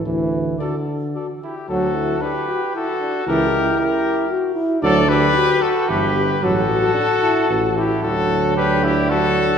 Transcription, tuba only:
X:1
M:3/4
L:1/8
Q:1/4=113
K:D
V:1 name="Tuba" clef=bass
D,,2 z4 | D,,2 z4 | C,,2 z4 | D,,2 z2 G,,,2 |
A,,,2 z2 A,,,2 | D,,6 |]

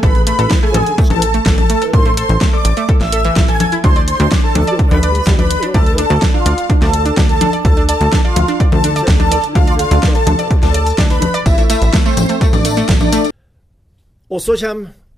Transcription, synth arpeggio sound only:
X:1
M:4/4
L:1/16
Q:1/4=126
K:Ddor
V:1 name="Synth arpeggio sound"
A z A, A z A, A z A, A z A, A z A, A | z A, A z A, A z A, A z A E, E A A E | D d z D d z D d z D d z D d z D | d z D d z D d z D d z D d z D d |
z D d z D d z D d z D d z D d z | D d z D d z D d z D d z D D z d | z A, A, z A, A, z A, A, z A, A, z A, A, z |]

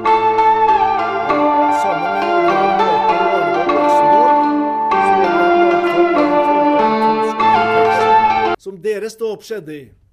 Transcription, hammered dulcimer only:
X:1
M:2/4
L:1/8
Q:1/4=98
K:none
V:1 name="Hammered dulcimer" clef=bass
A,,4 | D,4 | G,4 | D, A, D2 |
G,4 | D,4 | A,,4 |]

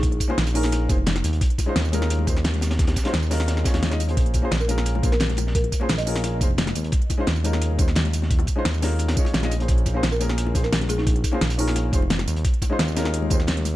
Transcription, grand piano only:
X:1
M:4/4
L:1/16
Q:1/4=174
K:Bbm
V:1 name="Grand piano"
z3 [B,DFAc] z2 [B,DFAB]4 [B,DFAc] z4 z | z3 [A,DEFc] z2 [A,DEFB]4 [A,DEFc] z4 z | z3 [A,DEFc] z2 [A,DEFB]4 [A,DEFd]3 [A,DEFe] z [B,DFAc]- | [B,DFAc]3 [B,DFAc] z2 [B,DFAB]4 [B,DFAc] z4 z |
z3 [B,DFAc] z2 [B,DFAB]4 [B,DFAc] z4 z | z3 [A,DEFc] z2 [A,DEFB]4 [A,DEFc] z4 z | z3 [A,DEFc] z2 [A,DEFB]4 [A,DEFd]3 [A,DEFe] z [B,DFAc]- | [B,DFAc]3 [B,DFAc] z2 [B,DFAB]4 [B,DFAc] z4 z |
z3 [B,DFAc] z2 [B,DFAB]4 [B,DFAc] z4 z | z3 [A,DEFc] z2 [A,DEFB]4 [A,DEFc] z4 z |]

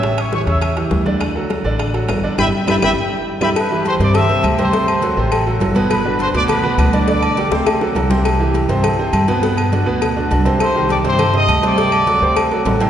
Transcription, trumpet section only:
X:1
M:4/4
L:1/8
Q:1/4=204
K:G
V:1 name="Trumpet section"
[ee'] [^c^c'] [cc'] [ee']2 z3 | z8 | [egb] z [egb] [egb] z3 [egb] | [Bb]2 [cc'] [dd'] [ee']2 z [cc']- |
[cc']4- [cc'] z3 | [Bb]2 [cc'] [dd'] [Bb]2 z [dd']- | [dd']4- [dd'] z3 | z8 |
z8 | [cc']2 [dd'] [cc']2 [_e_e']2 [dd']- | [dd']6 z2 |]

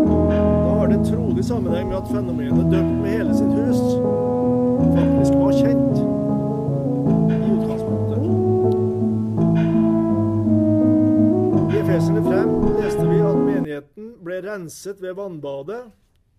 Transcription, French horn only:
X:1
M:6/8
L:1/16
Q:3/8=53
K:E
V:1 name="French horn"
G,6 z6 | E4 C2 B,6 | C6 G,3 A, C B, | A,6 F4- F z |
E6 D4- D F | E4 F A G6 |]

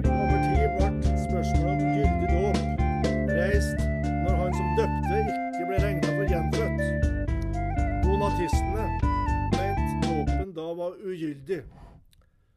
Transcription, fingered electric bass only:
X:1
M:7/4
L:1/16
Q:1/4=120
K:Dm
V:1 name="Fingered electric bass" clef=bass
D,,2 D,2 D,, z D,,2 D,,2 D,,2 D,4 F,,2 D,,4 D,,6 | D,,2 D,,4 D,,8 z4 D,4 D,,6 | G,,,2 G,,,4 G,,,2 D,,2 G,,, z E,,,4 G,,,2 G,,,4 D,,4 ^C,,2 |]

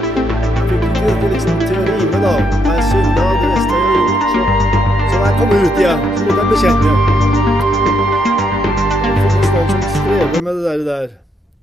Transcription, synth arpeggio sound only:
X:1
M:4/4
L:1/16
Q:1/4=115
K:Gdor
V:1 name="Synth arpeggio sound" clef=bass
E C A,, A,, A,, A,, E C A,, A,, C E, E G, E A,, | G,, G,, G,, G,, D B, G,, G,, G,, G,, D B, G,, G,, G,, G,, | D B, G,, G,, G,, G,, D B, G,, G,, G,, G,, D B, G,, G,, | G,, G,, D B, G,, G,, G,, G,, D B, G,, G,, G,, G,, D B, |
G,, G,, G,, G,, D B, G,, G,, G,, G,, G, G,, D, G,, C, F, |]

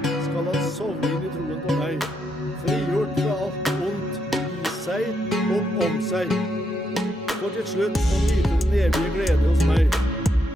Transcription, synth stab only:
X:1
M:4/4
L:1/16
Q:1/4=91
K:C#phr
V:1 name="Synth stab"
[D,CB]3 [D,CB] z2 [D,CB] z3 [D,CB] z4 z | [D,CF]3 [D,CF] z2 [D,CF] z3 [D,CF] z4 z | [F,A,G]3 [F,A,G] z2 [F,A,G] z3 [F,A,G] z4 z | [E,CG]3 [E,CG] z2 [E,CG] z3 [E,CG] z4 z |]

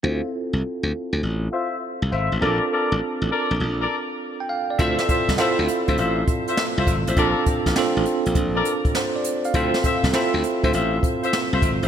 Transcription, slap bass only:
X:1
M:4/4
L:1/16
Q:"Swing 16ths" 1/4=101
K:Dm
V:1 name="Slap bass" clef=bass
D,, z2 C,, z D,, z D,, A,,,2 z3 C,, ^G,,, A,,, | B,,, z2 A,,, z A,,, z B,,, B,,,2 z6 | D,, z2 C,, z D,, z D,, A,,,2 z3 C,, ^G,,, A,,, | B,,, z2 A,,, z A,,, z B,,, B,,,2 z6 |
D,, z2 C,, z D,, z D,, A,,,2 z3 C,, ^G,,, A,,, |]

